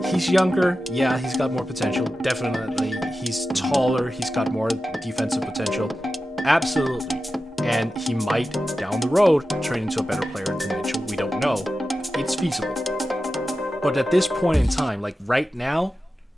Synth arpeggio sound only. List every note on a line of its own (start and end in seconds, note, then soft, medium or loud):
0.14 0.17 C4 medium
0.28 0.32 C4 loud
0.52 0.55 C4 medium
1.00 1.03 C4 medium
1.10 1.16 C4 loud
1.34 1.38 C4 medium
1.82 1.86 C4 medium
1.96 2.00 C4 loud
2.20 2.22 C4 medium
2.68 2.71 C4 medium
2.78 2.84 C4 loud
3.02 3.05 C4 medium
3.50 3.54 C4 medium
3.64 3.68 C4 loud
3.88 3.90 C4 medium
4.36 4.38 C4 medium
4.46 4.52 C4 loud
4.70 4.73 C4 medium
5.18 5.21 C4 medium
5.32 5.36 C4 loud
5.56 5.58 C4 medium
6.04 6.07 C4 medium
6.38 6.46 C4 medium
6.62 6.65 C4 medium
6.76 6.80 C4 loud
7.00 7.02 C4 medium
7.10 7.13 C4 medium
7.34 7.37 C4 medium
7.96 7.98 C4 medium
8.06 8.09 C4 medium
8.30 8.34 C4 medium
8.92 8.95 C4 medium
9.02 9.06 C4 medium
9.26 9.30 C4 medium
9.88 9.90 C4 medium
9.98 10.01 C4 medium
10.22 10.25 C4 medium
10.84 10.86 C4 medium
10.94 10.98 C4 medium
11.32 11.35 C4 medium
11.42 11.45 C4 medium
11.80 11.82 C4 medium
11.90 11.94 C4 medium
12.28 12.31 C4 medium
12.38 12.41 C4 medium
12.76 12.78 C4 medium
13.00 13.02 C4 medium
13.24 13.27 C4 medium
13.48 13.51 C4 medium
14.68 14.70 C4 medium
14.78 14.81 C4 medium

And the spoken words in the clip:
He's younger. Yeah he's got more potential. Definitely he's mm-hmm. taller. He's got more defensive potential. Absolutely. And he might down the road turn into a better player than mitchell we don't know. It's feasible. But at this point in time like right now